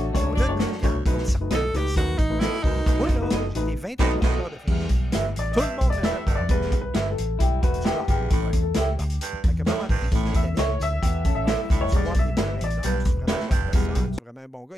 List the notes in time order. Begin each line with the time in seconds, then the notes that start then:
Already playing: A1 A3 F#4
0.13 C#2 F#3 A3 C#4 D4 F#4 C#5, kick, closed hi-hat
0.36 F#1 D4 D5, kick, closed hi-hat
0.49 A3 D4 F#4 C#5
0.60 A3 D4 F#4 C#5, snare, closed hi-hat
0.72 snare
0.83 A1 D2 A3 D4 F#4 C#5, kick, closed hi-hat
0.94 C2
1.05 B1 B2 A3 D#4 F#4 B4, kick, closed hi-hat
1.18 snare
1.28 F#1, kick, closed hi-hat
1.40 A3 D#4 F#4 B4
1.50 B1 B3 F#4 A4 D#5, snare, closed hi-hat
1.74 C#2 A3 D#4 F#4 G4 B4, closed hi-hat
1.96 D#2 F#2 A3 D#4 F#4 B4, kick, closed hi-hat
2.18 A1 D#4, kick, closed hi-hat
2.29 A3 D#4 F#4 B4
2.40 A2 B3 E4 F#4 A4 D#5, snare, closed hi-hat
2.53 snare
2.63 C#2 F#2 A3 D#4 F#4 B4, kick, open hi-hat
2.76 C2
2.86 B1 B2 A3 D#4 F#4 B4, kick, closed hi-hat
2.99 snare
3.09 F#1, kick, closed hi-hat
3.21 A3 D#4 F#4 B4
3.30 F#1 B3 F#4 A4 D#5, snare, closed hi-hat
3.55 A1 A3 D#4 F#4 B4, closed hi-hat
3.99 B1 A2 F#3 A3 B3 D#4 F#4 A4 B4 D#5, kick, snare, crash
4.21 B1 A2 A3 B3 F#4 A4 D#5, kick, snare, crash
4.68 E2 G3 B3 E4, kick, crash
4.79 snare
4.89 B1, kick, closed hi-hat
5.12 G1 E4 G4 B4 E5, snare, closed hi-hat
5.36 A1 D5, closed hi-hat
5.52 D#5
5.58 G2 E5, closed hi-hat
5.81 B1, kick, closed hi-hat
5.90 E1 D5, closed hi-hat
6.03 A2 E4 G4 B4 E5, snare, closed hi-hat
6.26 G1 G2, kick, closed hi-hat
6.35 F2 D5
6.49 E1 E2 G3 B3 E4 B4, kick, closed hi-hat
6.61 snare
6.72 B1, kick, closed hi-hat
6.81 B4
6.94 G1 E4 G4 B4 E5, snare, closed hi-hat
7.03 B4
7.11 A4
7.18 A1, closed hi-hat
7.39 B1 G3 E4 G4, kick, closed hi-hat
7.62 E1 A3 F#4 B4, kick, closed hi-hat
7.74 closed hi-hat
7.85 B3 E4 G4 B4 E5, snare, closed hi-hat
8.08 G1 E2 G4, kick, closed hi-hat
8.20 A#1
8.30 A1 A2 A3 C#4 E4 A4, kick, closed hi-hat
8.53 E2, kick, closed hi-hat
8.62 A4
8.74 C#2 E4 G4 A4 C#5 E5, snare, closed hi-hat
8.99 D2, closed hi-hat
9.10 closed hi-hat
9.21 G2, closed hi-hat
9.33 muted fingered electric bass stroke
9.44 E2, kick, closed hi-hat
9.66 A2 E4 A4 C#5 E5, snare, closed hi-hat
9.79 snare
9.89 A1 G2, kick, open hi-hat
10.01 A#1
10.12 A1 A2 A3 C#4 E4, kick, closed hi-hat
10.24 snare
10.34 E2 E5, kick, closed hi-hat
10.57 C#2 E4 A4 C#5 E5, snare, closed hi-hat
10.80 D2 E5, closed hi-hat
11.03 E2 B3 G4, kick, closed hi-hat
11.25 C#4 A4, kick, closed hi-hat
11.35 A1 E5
11.47 G3 E4 A4 C#5 E5, snare, closed hi-hat
11.70 C#2 A2, kick, closed hi-hat
11.81 F1 C#5
11.92 E1 E2 G3 B3 E4, kick, closed hi-hat
11.96 D5
12.04 snare
12.14 B1, kick, closed hi-hat
12.19 E5
12.37 G1 E4 G4 B4 E5, snare, closed hi-hat
12.61 A1 D5, closed hi-hat
12.70 closed hi-hat
12.83 B1 G2 G3 B3 E4, closed hi-hat
12.87 B4
13.05 E1, kick, closed hi-hat
13.28 A2 E4 G4 B4 E5, snare, closed hi-hat
13.40 snare
13.51 G1 G2, kick, closed hi-hat
13.62 F1
13.73 E1 E2 G3 B3 E4, kick, closed hi-hat
13.95 B1, kick, closed hi-hat